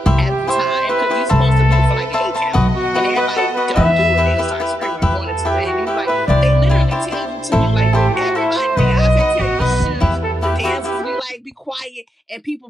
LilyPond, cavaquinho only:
\new Staff \with { instrumentName = "Cavaquinho" } { \time 3/4 \key e \minor \tempo 4 = 145 <e' g' c'' e''>8 r8 <e' g' c'' e''>8 r8 <e' g' c'' e''>8 <e' g' c'' e''>8 | <c'' e'' a'' b''>8 r8 <c'' e'' a'' b''>8 r8 <c'' e'' a'' b''>8 <c'' e'' a'' b''>8 | <fis' b' dis'' fis''>8 r8 <fis' b' dis'' fis''>8 <fis' b' dis'' fis''>8 <fis' b' dis'' fis''>8 <fis' b' dis'' fis''>8 | <e' g' b' e''>8 r8 <e' g' b' e''>8 <e' g' b' e''>8 <e' g' b' e''>8 <e' g' b' e''>8 |
<e' g' b' e''>8 r8 <e' g' b' e''>8 r8 <e' g' b' e''>8 <e' g' b' e''>8 | <e' g' c'' d''>8 r8 <e' g' c'' d''>8 <e' g' c'' d''>8 <e' g' c'' d''>8 r8 | <e' a' c'' e''>8 r8 <e' a' c'' e''>8 r8 <e' a' c'' e''>8 r8 | <dis' b' dis'' fis''>8 r8 <dis' b' dis'' fis''>8 r8 <dis' b' dis'' fis''>8 r8 |
<e' g' b' e''>8 r8 <e' g' b' e''>8 <e' g' b' e''>8 <e' g' b' e''>8 r8 | }